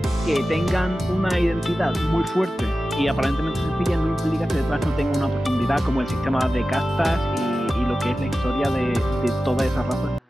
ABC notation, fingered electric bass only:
X:1
M:4/4
L:1/16
Q:1/4=94
K:Am
V:1 name="Fingered electric bass" clef=bass
A,,,3 G,,,2 z A,,,2 A,,,6 z2 | A,,,3 C,,2 z B,,,2 A,,,6 G,,,2- | G,,,3 B,,,2 z A,,,2 G,,,6 z2 | G,,,3 G,,,2 z A,,,2 G,,,6 B,,,2 |]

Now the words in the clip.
que tengan una identidad muy fuerte y aparentemente sencilla no implica que detrás no tenga una profundidad como el sistema de castas y, y lo que es la historia de, de toda esa raza,